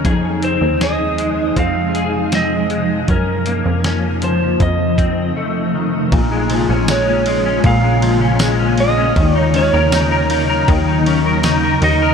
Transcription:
Already playing: clean electric guitar C#4 D#4, ambient pad D#4
0.04 clean electric guitar F2 G#4, analog synth bass F2, ambient pad C3 F3 G#3, kick, closed hi-hat
0.42 clean electric guitar C4, electric slide guitar C5, closed hi-hat
0.61 analog synth bass D#2
0.81 clean electric guitar G#4, electric slide guitar D#5, snare, closed hi-hat
1.18 clean electric guitar G#3, closed hi-hat
1.56 analog synth bass F2, clean electric guitar C4, electric slide guitar F5, kick, closed hi-hat
1.95 clean electric guitar G#4, closed hi-hat
2.32 clean electric guitar C4, electric slide guitar D#5, snare, closed hi-hat
2.70 clean electric guitar G#3, closed hi-hat
3.08 analog synth bass F#2, ambient pad C#3 F3 A#3 F4, clean electric guitar C#4, electric slide guitar A#4, kick, closed hi-hat
3.46 clean electric guitar A#3, closed hi-hat
3.66 analog synth bass F2
3.84 clean electric guitar C#4, snare, closed hi-hat
4.22 clean electric guitar F3, electric slide guitar C5, closed hi-hat
4.60 analog synth bass F2, clean electric guitar F2, ambient pad C3 F3 A3 D#4, electric slide guitar D#5, kick, closed hi-hat
4.98 clean electric guitar C4, kick, closed hi-hat
5.36 clean electric guitar A3
5.74 clean electric guitar D#3
6.12 analog synth bass A#1, clean electric guitar A#2, ambient pad C#3 G#3 A#3 F4, kick, ride
6.31 clean electric guitar G#3
6.50 clean electric guitar F3, ride
6.69 analog synth bass A#1, clean electric guitar C#4
6.88 clean electric guitar G#3, electric slide guitar C#5, snare, ride, tambourine
7.08 clean electric guitar C#4
7.26 clean electric guitar G#3, ride
7.45 clean electric guitar C#4
7.64 analog synth bass A#1, clean electric guitar A#2, electric slide guitar F5, kick, ride
7.83 clean electric guitar G#3
8.02 clean electric guitar F3, ride
8.21 clean electric guitar C#4
8.39 clean electric guitar G#3, snare, ride, tambourine
8.59 clean electric guitar C#4
8.78 clean electric guitar G#3, electric slide guitar D#5, ride
8.97 clean electric guitar C#4
9.16 analog synth bass D#2, clean electric guitar D#3, ambient pad F#3 D#4, kick, ride
9.35 clean electric guitar D#4, electric slide guitar C#5
9.54 clean electric guitar C#4, electric slide guitar C#5, ride
9.73 analog synth bass D#2, clean electric guitar A#4
9.92 clean electric guitar D#4, snare, ride, tambourine
10.11 clean electric guitar A#4
10.30 clean electric guitar D#4, ride
10.49 clean electric guitar A#4
10.68 analog synth bass D#2, clean electric guitar D#3, kick, ride
10.88 clean electric guitar D#4
11.06 clean electric guitar C#4, ride
11.26 clean electric guitar A#4
11.43 clean electric guitar D#4, snare, ride, tambourine
11.63 clean electric guitar A#4
11.82 analog synth bass D#2, clean electric guitar D#4, electric slide guitar D#5, ride
12.02 clean electric guitar A#4

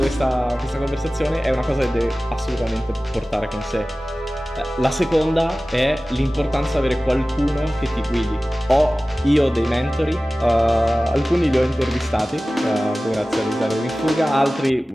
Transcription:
Already playing: sub bass A1
0.03 snare, open hi-hat
0.12 sub bass A1, analog synth pad G4 A4 C5 E5, closed hi-hat
0.22 closed hi-hat
0.31 closed hi-hat
0.50 closed hi-hat
0.59 snare
0.69 closed hi-hat
0.87 closed hi-hat
1.06 closed hi-hat
1.25 closed hi-hat
1.35 closed hi-hat
1.44 closed hi-hat
1.54 closed hi-hat
1.63 open hi-hat
1.82 snare, closed hi-hat
2.01 closed hi-hat
2.10 snare
2.20 closed hi-hat
2.38 closed hi-hat
2.48 snare
2.57 closed hi-hat
2.67 snare
2.76 closed hi-hat
2.95 closed hi-hat
3.05 snare
3.14 sub bass E1, analog synth pad G#4 B4 D5 E5, closed hi-hat
3.24 closed hi-hat
3.33 closed hi-hat
3.52 closed hi-hat
3.61 snare
3.70 closed hi-hat
3.89 closed hi-hat
4.08 closed hi-hat
4.27 closed hi-hat
4.37 closed hi-hat
4.46 closed hi-hat
4.55 closed hi-hat
4.65 open hi-hat
4.84 snare, closed hi-hat
5.02 closed hi-hat
5.12 snare
5.21 closed hi-hat
5.40 closed hi-hat
5.50 snare
5.59 closed hi-hat
5.68 snare
5.78 closed hi-hat
5.97 closed hi-hat
6.06 snare
6.16 sub bass A1, analog synth pad G4 A4 C5 E5, closed hi-hat
6.25 closed hi-hat
6.34 closed hi-hat
6.53 closed hi-hat
6.63 snare
6.72 closed hi-hat
6.91 closed hi-hat
7.10 closed hi-hat
7.29 closed hi-hat
7.39 closed hi-hat
7.48 closed hi-hat
7.57 closed hi-hat
7.67 open hi-hat
7.86 snare, closed hi-hat
8.04 closed hi-hat
8.14 snare
8.23 closed hi-hat
8.42 closed hi-hat
8.52 snare
8.61 closed hi-hat
8.71 snare
8.80 closed hi-hat
8.99 closed hi-hat
9.08 snare
9.17 sub bass D2, analog synth pad G4 C5 D5 E5, closed hi-hat
9.27 closed hi-hat
9.36 closed hi-hat
9.55 closed hi-hat
9.65 snare
9.74 closed hi-hat
9.93 closed hi-hat
10.12 closed hi-hat
10.31 closed hi-hat
10.40 closed hi-hat
10.50 closed hi-hat
10.59 closed hi-hat
10.69 open hi-hat
10.87 snare, closed hi-hat
11.06 closed hi-hat
11.16 snare
11.25 snare, closed hi-hat
11.35 snare
11.44 closed hi-hat
11.53 snare, closed hi-hat
11.63 snare
11.72 closed hi-hat
11.81 snare, closed hi-hat
11.91 snare, closed hi-hat
12.01 snare, closed hi-hat
12.19 sub bass A1, analog synth pad A3 C4 E4 G4, kick, closed hi-hat, ride
12.29 closed hi-hat, ride
12.38 closed hi-hat, ride
12.48 snare
12.57 snare, closed hi-hat, open hi-hat
12.67 snare
12.76 closed hi-hat, ride
12.95 closed hi-hat, ride
13.14 kick, closed hi-hat, ride
13.23 analog synth pad A3 C4 E4 G4
13.33 snare, closed hi-hat, ride
13.42 snare, closed hi-hat
13.52 sub bass A1, closed hi-hat, ride
13.61 snare, closed hi-hat
13.70 sub bass A1, analog synth pad A3 C4 E4 G4, kick, open hi-hat, ride
13.89 snare, closed hi-hat, ride
13.99 snare
14.08 snare, closed hi-hat, ride
14.18 snare
14.27 kick, closed hi-hat, ride
14.46 sub bass C2, closed hi-hat, ride
14.55 snare
14.65 sub bass E1, kick, closed hi-hat, ride

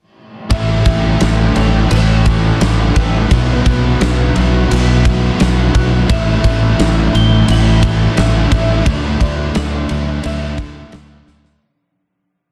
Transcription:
0.50 fingered electric bass A1, overdriven electric guitar A2 E3 A3 C#4 G4, clean electric guitar E5, kick, ride
0.85 fingered electric bass A1, overdriven electric guitar A2 E3 A3, kick, ride
1.20 fingered electric bass A1, overdriven electric guitar A2 E3 A3, snare, ride
1.55 fingered electric bass A1, overdriven electric guitar A2 E3 A3 C#4 G4, clean electric guitar C#5, ride
1.91 fingered electric bass A1, overdriven electric guitar A2 E3 A3 C#4 G4, clean electric guitar C#5, ride
2.26 overdriven electric guitar A2 E3 A3, kick, ride
2.61 fingered electric bass A1, overdriven electric guitar A2 E3 A3 C#4 G4, snare, ride
2.95 fingered electric bass A1, overdriven electric guitar A2 E3 A3 C#4 G4, clean electric guitar B4, kick, ride
3.30 fingered electric bass B1, overdriven electric guitar B2 E3 F#3 B3 E4 F#4, kick, ride
3.65 fingered electric bass B1, overdriven electric guitar B2 F#3 B3, kick, ride
4.01 fingered electric bass B1, overdriven electric guitar B2 F#3 B3, snare, ride
4.35 fingered electric bass B1, overdriven electric guitar B2 F#3 B3 E4 F#4, ride
4.70 fingered electric bass B1, overdriven electric guitar B2 E3 F#3 B3 E4 F#4, ride
5.05 overdriven electric guitar B2 F#3 B3, kick, ride
5.39 fingered electric bass B1, overdriven electric guitar B2 E3 F#3 B3 E4 F#4, snare, ride
5.74 fingered electric bass B1, overdriven electric guitar B2 F#3 B3 E4 F#4, kick, ride
6.09 fingered electric bass A1, overdriven electric guitar A2 E3 G3 A3 C#4 E4, clean electric guitar E5, kick, ride
6.43 fingered electric bass A1, overdriven electric guitar A2 E3 A3, kick, ride
6.79 fingered electric bass A1, overdriven electric guitar A2 E3 A3, snare, ride
7.13 fingered electric bass A1, overdriven electric guitar A2 E3 G3 A3 C#4 E4, clean electric guitar G5, ride
7.47 fingered electric bass A1, overdriven electric guitar A2 E3 G3 A3 C#4 E4, ride
7.52 clean electric guitar G5
7.81 overdriven electric guitar A2 E3 A3, kick, ride
8.17 fingered electric bass A1, overdriven electric guitar A2 E3 G3 A3 C#4 E4, clean electric guitar E5, snare, ride
8.51 fingered electric bass A1, overdriven electric guitar A2 E3 G3 A3 C#4 E4, kick, ride
8.85 fingered electric bass D2, overdriven electric guitar D3 A3 D4 E4, clean electric guitar D5, kick, ride
9.20 fingered electric bass D2, overdriven electric guitar D3 A3 D4, kick, ride
9.37 clean electric guitar C#5
9.54 fingered electric bass D2, overdriven electric guitar D3 A3 D4, clean electric guitar D5, snare, ride
9.89 fingered electric bass D2, overdriven electric guitar D3 A3 D4 E4, ride
10.23 fingered electric bass D2, overdriven electric guitar D3 A3 D4 E4, clean electric guitar E5, ride
10.56 overdriven electric guitar D3 A3 D4, kick, ride
10.92 fingered electric bass D2, overdriven electric guitar D3 A3 D4 E4, snare, ride
11.26 fingered electric bass D2, overdriven electric guitar D3 A3 D4 E4, snare
11.45 snare

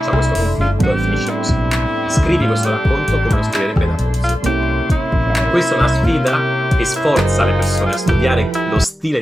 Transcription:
Already playing: synth keys C3 A3 D4 E4, tenor saxophone E4, analog synth pad A4 D5 E5 C6
0.12 fingered electric bass C2, cross-stick
0.35 fingered electric bass F1, open hi-hat
0.58 fingered electric bass G1, tenor saxophone F4
0.79 fingered electric bass A1, synth keys A2 G3 B3 C4, analog synth pad A4 D5 G5 C6, kick, closed hi-hat
0.83 synth keys D4, tenor saxophone G4
1.27 tenor saxophone E4, closed hi-hat
1.49 fingered electric bass B1, kick
1.71 clap, closed hi-hat
2.17 fingered electric bass D2, kick
2.40 fingered electric bass A2, tenor saxophone F4
2.63 tenor saxophone G4, analog synth pad A5, closed hi-hat
2.85 kick
3.08 fingered electric bass A1, closed hi-hat
3.31 fingered electric bass A2, tenor saxophone E4, kick, closed hi-hat
3.53 tenor saxophone E4, clap, closed hi-hat
3.76 fingered electric bass E2, kick, cross-stick
3.99 fingered electric bass B1, closed hi-hat
4.14 closed hi-hat
4.24 tenor saxophone F4
4.29 closed hi-hat
4.42 fingered electric bass C2, synth keys C3 A#3 C#4, tenor saxophone G4, analog synth pad A#4 C#5 E5, closed hi-hat
4.48 synth keys E4
4.90 tenor saxophone E4, kick, closed hi-hat
5.12 fingered electric bass A#1, kick
5.35 clap, closed hi-hat
5.80 fingered electric bass C2
6.03 fingered electric bass C3, tenor saxophone F4, kick
6.27 tenor saxophone G4, closed hi-hat
6.71 kick, closed hi-hat
6.94 tenor saxophone E4, closed hi-hat
7.16 fingered electric bass F#1, synth keys F#3 F4 G#4 A#4 B4, tenor saxophone D#4, analog synth pad F5 G#5, clap, closed hi-hat
7.25 synth keys C5
7.41 cross-stick
7.62 closed hi-hat, open hi-hat
7.77 closed hi-hat
7.86 tenor saxophone F4
7.93 closed hi-hat
8.06 fingered electric bass F1, synth keys F3 E4 G4, tenor saxophone G4, analog synth pad A4 E5 G5 B5, kick, closed hi-hat
8.10 synth keys A4 B4
8.54 tenor saxophone E4, closed hi-hat
8.76 fingered electric bass A1, kick

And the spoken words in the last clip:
c'ha questo conflitto e finisce così. Scrivi questo racconto come lo scriverebbe D'Annunzio. Cavolo. Questa è una sfida che sforza le persone a studiare lo stile